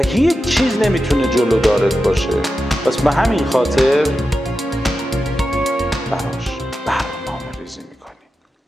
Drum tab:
HH |xxxxxxxxxxxxxxxx|xxxxxxxxxxxxxxxx|xxxxxxxxxxxxxxxx|xxxxxxxxxxxxxxxx|
CP |----x-------x---|--x-x-------x---|----x-------x---|--x-x-------x---|
SD |----o-------o---|----o-------o---|----o-------o---|----o-------o---|
CG |------o------o--|------o--------o|------o------o--|------o--------o|
BD |o---o---o---o---|o---o---o---o---|o---o---o---o---|o---o---o---o---|